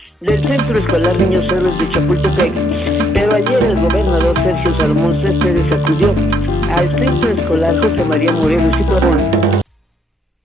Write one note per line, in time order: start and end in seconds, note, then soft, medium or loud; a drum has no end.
0.28 0.70 D2 medium
0.28 0.42 D3 medium
0.28 0.42 D4 medium
0.28 0.42 D5 medium
0.28 high conga soft
0.28 long guiro medium
0.44 0.69 D3 medium
0.44 0.69 D4 medium
0.44 0.69 D5 medium
0.44 high conga soft
0.58 high conga medium
0.58 high timbale medium
0.58 short guiro medium
0.74 1.16 A1 medium
0.74 0.86 F3 medium
0.74 0.86 F4 medium
0.74 0.87 A4 medium
0.74 high conga soft
0.74 short guiro medium
0.89 1.01 D3 medium
0.89 1.01 D4 medium
0.89 1.02 D5 medium
0.89 high conga soft
0.89 high timbale medium
0.89 long guiro medium
1.04 1.29 F3 medium
1.04 1.29 F4 medium
1.04 1.29 A4 medium
1.04 high conga soft
1.04 high timbale medium
1.19 1.89 G1 medium
1.19 high conga medium
1.19 low timbale medium
1.19 short guiro medium
1.34 1.59 D3 medium
1.34 1.59 D4 medium
1.34 1.60 D5 medium
1.34 high conga medium
1.34 short guiro medium
1.49 high conga soft
1.49 high timbale medium
1.49 long guiro medium
1.65 1.89 F3 medium
1.65 1.90 F4 medium
1.65 1.90 G4 medium
1.65 high conga soft
1.79 high conga medium
1.79 high timbale medium
1.79 short guiro medium
1.94 2.37 D2 medium
1.94 2.07 D3 medium
1.94 2.07 D4 medium
1.94 2.08 D5 medium
1.94 high conga soft
1.94 high timbale medium
1.94 short guiro medium
2.10 2.22 D3 medium
2.10 2.23 D4 medium
2.10 2.23 D5 medium
2.10 high conga soft
2.10 long guiro medium
2.24 2.50 F3 medium
2.24 2.50 F4 medium
2.24 2.50 G4 medium
2.24 high conga soft
2.24 high timbale medium
2.40 3.10 E2 medium
2.40 high conga medium
2.40 high timbale medium
2.40 low timbale medium
2.40 short guiro medium
2.55 2.68 D3 medium
2.55 2.68 D4 medium
2.55 2.68 D5 medium
2.55 high conga medium
2.55 short guiro medium
2.69 2.83 D3 medium
2.69 2.83 D4 medium
2.69 2.83 D5 medium
2.69 high conga soft
2.69 long guiro medium
2.85 3.10 D3 medium
2.85 3.11 D4 medium
2.85 3.11 D5 medium
2.85 high conga soft
3.00 high conga medium
3.00 high timbale medium
3.00 short guiro medium
3.16 3.58 A#2 medium
3.16 3.28 G3 medium
3.16 3.29 G4 medium
3.16 3.29 A#4 medium
3.16 high conga soft
3.16 short guiro medium
3.30 3.43 D3 medium
3.30 3.43 D4 medium
3.30 3.43 D5 medium
3.30 high conga soft
3.30 high timbale medium
3.30 long guiro medium
3.45 3.70 G3 medium
3.45 3.71 G4 medium
3.45 3.71 A#4 medium
3.45 high conga soft
3.45 high timbale medium
3.60 4.30 C2 medium
3.60 high conga medium
3.60 low timbale medium
3.60 short guiro medium
3.75 4.00 E3 medium
3.75 4.00 E4 medium
3.75 4.00 E5 medium
3.75 high conga medium
3.75 short guiro medium
3.90 high conga soft
3.90 high timbale medium
3.90 long guiro medium
4.06 4.31 G3 medium
4.06 4.31 G4 medium
4.06 4.31 B4 medium
4.06 high conga soft
4.21 high conga medium
4.21 high timbale medium
4.21 short guiro medium
4.35 4.78 C2 medium
4.35 4.48 E3 medium
4.35 4.48 E4 medium
4.35 4.49 E5 medium
4.35 high conga soft
4.35 high timbale medium
4.35 short guiro medium
4.51 4.63 E3 medium
4.51 4.63 E4 medium
4.51 4.63 E5 medium
4.51 high conga soft
4.51 long guiro medium
4.65 4.90 G3 medium
4.65 4.91 G4 medium
4.65 4.91 B4 medium
4.65 high conga soft
4.65 high timbale medium
4.80 5.51 D2 medium
4.80 high conga medium
4.80 high timbale medium
4.80 short guiro medium
4.96 5.08 D3 medium
4.96 5.08 D4 medium
4.96 5.08 D5 medium
4.96 high conga medium
4.96 short guiro medium
5.10 5.23 D3 medium
5.10 5.23 D4 medium
5.10 5.23 D5 medium
5.10 high conga soft
5.10 long guiro medium
5.25 5.51 D3 medium
5.25 5.51 D4 medium
5.25 5.51 D5 medium
5.25 high conga soft
5.41 high conga medium
5.41 high timbale medium
5.41 short guiro medium
5.56 5.98 D2 medium
5.56 5.68 F3 medium
5.56 5.68 F4 medium
5.56 5.69 A4 medium
5.56 short guiro medium
5.71 5.84 D3 medium
5.71 5.84 D4 medium
5.71 5.84 D5 medium
5.71 high conga soft
5.71 high timbale medium
5.71 long guiro medium
5.86 6.11 F3 medium
5.86 6.11 F4 medium
5.86 6.11 A4 medium
5.86 high conga soft
5.86 high timbale medium
6.02 6.72 G1 medium
6.02 high conga medium
6.02 low timbale medium
6.02 short guiro medium
6.16 6.41 D3 medium
6.16 6.41 D4 medium
6.16 6.42 D5 medium
6.16 high conga medium
6.16 short guiro medium
6.32 high conga soft
6.32 high timbale medium
6.32 long guiro medium
6.47 6.72 F3 medium
6.47 6.72 F4 medium
6.47 6.72 G4 medium
6.47 high conga soft
6.62 high conga medium
6.62 high timbale medium
6.62 short guiro medium
6.77 7.19 D2 medium
6.77 6.89 D3 medium
6.77 6.90 D4 medium
6.77 6.90 D5 medium
6.77 high conga soft
6.77 high timbale medium
6.77 short guiro medium
6.92 7.05 D3 medium
6.92 7.05 D4 medium
6.92 7.05 D5 medium
6.92 high conga soft
6.92 long guiro medium
7.07 7.32 F3 medium
7.07 7.32 F4 medium
7.07 7.33 G4 medium
7.07 high conga soft
7.07 high timbale medium
7.22 7.92 E2 medium
7.22 high conga medium
7.22 high timbale medium
7.22 short guiro medium
7.37 7.50 D3 medium
7.37 7.50 D4 medium
7.37 7.50 D5 medium
7.37 short guiro medium
7.53 7.65 D3 medium
7.53 7.65 D4 medium
7.53 7.65 D5 medium
7.53 high conga soft
7.53 long guiro medium
7.68 7.92 D3 medium
7.68 7.93 D4 medium
7.68 7.93 D5 medium
7.68 high conga soft
7.82 high conga medium
7.82 high timbale medium
7.82 short guiro medium
7.97 8.39 A#2 medium
7.97 8.10 G3 medium
7.97 8.10 G4 medium
7.97 8.11 A#4 medium
7.97 high conga soft
7.97 short guiro medium
8.12 8.25 D3 medium
8.12 8.25 D4 medium
8.12 8.26 D5 medium
8.12 high conga soft
8.12 high timbale medium
8.12 long guiro medium
8.28 8.52 G3 medium
8.28 8.52 G4 medium
8.28 8.53 A#4 medium
8.28 high conga soft
8.28 high timbale medium
8.42 9.12 C2 medium
8.42 high conga medium
8.42 short guiro medium
8.57 8.82 E3 medium
8.57 8.83 E4 medium
8.57 8.83 E5 medium
8.57 high conga medium
8.57 short guiro medium
8.73 high conga soft
8.73 high timbale medium
8.73 long guiro medium
8.87 9.12 G3 medium
8.87 9.13 G4 medium
8.87 9.13 B4 medium
8.87 high conga soft
9.02 high conga medium
9.02 high timbale medium
9.02 short guiro medium
9.13 high timbale medium
9.18 9.60 G2 medium
9.18 9.30 E3 medium
9.18 9.30 E4 medium
9.18 9.31 E5 medium
9.18 high conga soft
9.18 short guiro medium
9.33 9.46 E3 medium
9.33 9.46 E4 medium
9.33 9.46 E5 medium
9.33 high conga soft
9.33 low timbale medium
9.33 long guiro medium
9.43 low timbale loud
9.47 9.62 G3 medium
9.47 9.62 G4 medium
9.47 9.62 B4 medium
9.47 high conga soft
9.53 low timbale medium